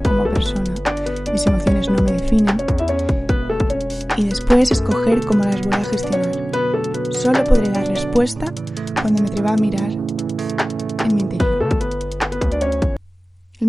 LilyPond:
<<
  \new Staff \with { instrumentName = "Grand piano" } { \time 4/4 \key b \minor \tempo 4 = 148 <b b'>8 <a a'>8 <b b'>4 <d' d''>8 <b b'>8 <d' d''>8 <d' d''>8 | <cis' cis''>8 <b b'>8 <cis' cis''>4~ <cis' cis''>16 <cis' cis''>8 <e' e''>16 <cis' cis''>4 | <b b'>8 <a a'>8 <cis' cis''>4. <b b'>4 <a a'>8 | <b b'>8 <a a'>8 <b b'>4~ <b b'>16 <b b'>8 <d' d''>16 <cis' cis''>4 |
<b b'>8 <a a'>8 <b b'>4 <d' d''>8 <b b'>8 <d' d''>8 <d' d''>8 | r1 | r1 | <b b'>8 <a a'>8 <b b'>4~ <b b'>16 <b b'>8 <d' d''>16 <cis' cis''>4 | }
  \new Staff \with { instrumentName = "Tine electric piano" } { \clef bass \time 4/4 \key b \minor r1 | r1 | r1 | b,8 d8 fis8 b8 fis'8 b8 fis8 d8 |
b,8 d8 fis8 b8 d'8 b8 fis8 d8 | a,8 cis8 e8 a8 cis'8 a8 e8 cis8 | a,8 cis8 e8 a8 cis'8 a8 e8 cis8 | r1 | }
  \new Staff \with { instrumentName = "808-style bass" } { \clef bass \time 4/4 \key b \minor g,,8 d,16 g,,2~ g,,8. g,,8 | e,,8. e,,4.~ e,,16 e,4 e,,8 | e,,8. e,,2~ e,,8. fis,8 | r1 |
r1 | r1 | r1 | g,,8 d16 g,,4.~ g,,16 d,4 g,,8 | }
  \new DrumStaff \with { instrumentName = "Drums" } \drummode { \time 4/4 <hh bd>8. <hh bd>16 hh16 hh16 hh16 hh16 <hc hh>16 hh16 hh16 hh16 hh16 hh16 <hh bd>8 | <hh bd>8. <hh bd>16 hh16 hh16 hh16 hh16 <hc hh>16 hh16 <hh bd>16 hh16 hh16 hh16 <hh bd>8 | <hh bd>8. <hh bd>16 hh16 hh16 <hh hho>16 hh16 <hc hh>16 hh16 hh16 hh16 <hc hh>16 hh16 <hh bd>8 | hh8. hh16 hh16 hh16 hh16 hh16 <hc hh>16 hh16 hh16 hh16 hh16 hh16 hh8 |
hh8. hh16 hh16 hh16 hh16 hh16 <hc hh>16 hh16 hh16 hh16 hh16 hh16 hh8 | hh8. hh16 hh16 hh16 hh16 hh16 <hc hh>16 hh16 hh16 hh16 hh16 hh16 hh8 | hh8. hh16 hh16 hh16 <hh hho>16 hh16 <hc hh>16 hh16 hh16 hh16 <hc hh>16 hh16 hh8 | <hh bd>8. <hh bd>16 hh16 hh16 hh16 hh16 <hc hh>16 hh16 <hh bd>16 hh16 hh16 hh16 <hh bd>8 | }
>>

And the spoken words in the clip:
como persona. Mis emociones no me definen. Y después escoger cómo las voy a gestionar. Solo podré dar respuesta cuando me atreva a mirar en mi interior. El